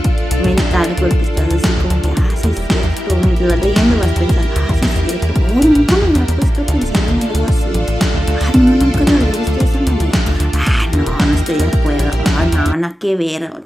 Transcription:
<<
  \new Staff \with { instrumentName = "String machine" } { \time 4/4 \key d \minor \tempo 4 = 113 <d' f' a'>1 | <e' g' bes'>1~ | <e' g' bes'>1 | <d' f' a'>1~ |
<d' f' a'>1 | <e' g' bes'>1 | }
  \new Staff \with { instrumentName = "Analog synth bass" } { \clef bass \time 4/4 \key d \minor r8 c,16 d,16 r16 d,16 r16 d,16 r8 d,16 d,16 r16 d,16 d,16 d,16 | r8 e,16 e,,16 r16 e,16 r16 e,16 r8 bes,,16 bes,,16 r16 e,16 e,16 e,16 | r8 d,16 e,16 r16 e,16 r16 e,16 r8 bes,,16 bes,,16 r16 e,16 e,16 e,16 | r8 d,16 d,,16 r16 d,16 r16 d,16 r8 a,,16 a,,16 r16 d,16 d,16 d,16 |
r8 c,16 d,16 r16 d,16 r16 d,16 r8 d,16 d,16 r16 d,16 d,16 d,16 | r8 e,16 e,,16 r16 e,16 r16 e,16 r8 bes,,16 bes,,16 r16 e,16 e,16 e,16 | }
  \new DrumStaff \with { instrumentName = "Drums" } \drummode { \time 4/4 <hh bd>16 hh16 hh16 <hh bd>16 <hh bd sn>16 hh16 hh16 hh16 <hh bd>16 hh16 hh16 hh16 <hh bd sn>8 hh16 hh16 | <hh bd>16 hh16 hh16 hh16 <hh bd sn>16 hh16 hh16 hh16 <hh bd>16 hh16 hh16 hh16 <hh bd sn>8 hh16 hh16 | <hh bd>16 hh16 hh16 <hh bd>16 <hh bd sn>16 hh16 hh16 hh16 <hh bd>16 hh16 hh16 hh16 <hh bd sn>8 hh16 hh16 | <hh bd>16 hh16 hh16 hh16 <hh bd sn>16 hh16 hh16 hh16 <hh bd>16 hh16 hh16 hh16 <hh bd sn>8 hh16 hh16 |
<hh bd>16 hh16 hh16 <hh bd>16 <hh bd sn>16 hh16 hh16 hh16 <hh bd>16 hh16 hh16 hh16 <hh bd sn>8 hh16 hh16 | <hh bd>16 hh16 hh16 hh16 <hh bd sn>16 hh16 hh16 hh16 <hh bd>16 hh16 hh16 hh16 <hh bd sn>8 hh16 hh16 | }
>>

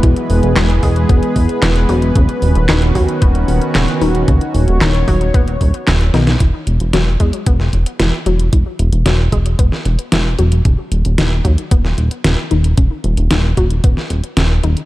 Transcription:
<<
  \new Staff \with { instrumentName = "Analog synth pad" } { \time 4/4 \key e \major \tempo 4 = 113 << { b'1~ | b'1 | cis''1 | r1 |
r1 | r1 | r1 | } \\ { <e gis b gis'>1 | <dis cis' fis'>1~ | <dis cis' fis'>1 | r1 |
r1 | r1 | r1 | } >> }
  \new Staff \with { instrumentName = "Synth arpeggio sound" } { \clef bass \time 4/4 \key e \major e8 r8 fis8 gis8 b8 r8 e8 fis8 | cis8 r8 dis8 fis8 b8 r8 cis8 dis8 | cis8 r8 dis8 fis8 b8 r8 cis8 dis8 | e8 r8 fis8 gis8 b8 r8 e8 fis8 |
e8 r8 fis8 gis8 b8 r8 e8 fis8 | cis8 r8 dis8 fis8 b8 r8 cis8 dis8 | cis8 r8 dis8 fis8 b8 r8 cis8 dis8 | }
  \new Staff \with { instrumentName = "Analog synth bass" } { \clef bass \time 4/4 \key e \major e,,16 r16 e,,16 e,,16 e,,8 e,,8 e,,16 r16 e,,16 r16 e,,8 e,,8 | dis,,16 r16 dis,,16 dis,,16 dis,,8 dis,16 r16 dis,,8 dis,,16 r16 dis,,16 r16 dis,,8 | dis,,16 r16 dis,,16 dis,,16 dis,,8 dis,,8 dis,,8 dis,,16 r16 dis,,8 b,,8 | e,,16 r16 e,,16 e,,16 e,,8 e,16 r16 e,,8 e,,16 r16 e,,16 r16 e,,8 |
e,,16 r16 e,,16 e,,16 e,,8 e,,8 e,,16 r16 e,,16 r16 e,,8 e,,8 | dis,,16 r16 dis,,16 dis,,16 dis,,8 dis,16 r16 dis,,8 dis,,16 r16 dis,,16 r16 dis,,8 | dis,,16 r16 dis,,16 dis,,16 dis,,8 dis,,8 dis,,16 r16 dis,,16 r16 dis,,8 dis,,16 r16 | }
  \new DrumStaff \with { instrumentName = "Drums" } \drummode { \time 4/4 <hh bd>16 hh16 hho16 hh16 <hc hh sn>16 hh16 <hho bd>16 hh16 <hh bd>16 hh16 <hho bd>16 hh16 <hc hh sn>16 hh16 hho16 hh16 | <hh bd>16 hh16 hho16 hh16 <hc hh sn>16 hh16 <hho bd>16 hh16 <hh bd>16 hh16 hho16 hh16 <hc hh sn>16 hh16 hho16 hh16 | <hh bd>16 hh16 hho16 hh16 <hc hh sn>16 hh16 <hho bd>16 hh16 <hh bd>16 hh16 <hho bd>16 hh16 <hc hh sn>16 hh16 <hho sn>16 <hh sn>16 | <hh bd>8 hh16 hh16 <hh sn>8 <hh bd>16 hh16 <hh bd>16 sn16 hh16 hh16 <hh sn>8 hh16 hh16 |
<hh bd>8 hh16 hh16 <hh sn>8 <hh bd>16 hh16 <hh bd>16 sn16 hh16 hh16 <hh sn>8 hh16 hh16 | <hh bd>8 hh16 hh16 <hh sn>8 <hh bd>16 hh16 <hh bd>16 sn16 hh16 hh16 <hh sn>8 hh16 hh16 | <hh bd>8 hh16 hh16 <hh sn>8 <hh bd>16 hh16 <hh bd>16 sn16 hh16 hh16 <hh sn>8 hh16 hh16 | }
>>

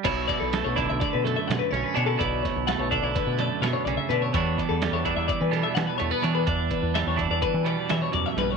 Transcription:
<<
  \new Staff \with { instrumentName = "Clean electric guitar" } { \time 9/8 \key b \minor \tempo 4. = 84 cis''8 d''16 a'8 cis''16 d''16 e''16 d''16 b'16 a'16 e''16 fis''16 b'16 cis''16 b'16 cis''16 a'16 | d''8 cis''8 fis''16 cis''16 d''16 d''16 b'8 d''8 e''16 cis''16 d''16 e''16 b'16 cis''16 | cis''8 d''16 a'8 cis''16 d''16 e''16 d''16 b'16 a'16 e''16 fis''16 b'16 cis''16 b'16 cis''16 b'16 | d''8 b'8 e''16 cis''16 d''16 d''16 b'8 d''8 e''16 cis''16 d''16 e''16 b'16 cis''16 | }
  \new Staff \with { instrumentName = "Clean electric guitar" } { \clef bass \time 9/8 \key b \minor << { <g e'>4 a8 e'4 a4 cis'8 d'16 e'16 | e'4 a8 d'16 e'8. a2 | <e g b d'>4 g8 d'4 g4 a16 b16 d'8 | d'4 g8 d'4 g2 | } \\ { b,4. d4 fis,4. b,8 | b,4. d4 fis,8 b,8 cis8 d8 | e,4. e4 b,4. e,8 | e,4. e4 b,8 e,8 fis,8 g,8 | } >> }
  \new Staff \with { instrumentName = "Fingered electric bass" } { \clef bass \time 9/8 \key b \minor b,,8 r16 b,,8 b,,8 b,,16 r16 b,8 r16 b,16 r16 b,,16 r16 b,8 | b,,8 r16 b,,8 b,,8 b,,16 r16 b,8 r16 b,16 r16 b,,16 r16 b,8 | e,8 r16 e,8 e,8 e,16 r16 e8 r16 e16 r16 e,16 r16 e8 | e,8 r16 e,8 e,8 e,16 r16 e8 r16 e16 r16 e,16 r16 bes,,8 | }
  \new DrumStaff \with { instrumentName = "Drums" } \drummode { \time 9/8 <cymc hh bd>8 <hh bd sn>8 <hh sn>8 <hh bd sn>8 <hh bd sn>8 hh8 <hh sn>8 <hh sn>8 hh8 | <hh bd>8 <hh bd sn>8 <hh sn>8 <hh bd>8 <hh bd sn>8 hh8 <hh sn>8 hh8 hh8 | <hh bd>8 <hh bd>8 <hh sn>8 <hh bd>8 <hh bd>8 <hh sn>8 <hh sn>8 hh8 hh8 | <hh bd>8 <hh bd>8 <hh sn>8 <hh bd>8 <hh bd>8 hh8 <hh sn>8 hh8 <hh sn>8 | }
>>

